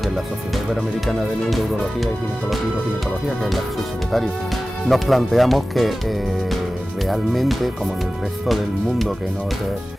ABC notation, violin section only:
X:1
M:4/4
L:1/8
Q:1/4=120
K:F#dor
V:1 name="Violin section"
[Eg]3 [Ee]4 [Bb]- | [Bb]8 | [Aa]8 | z8 |
z8 |]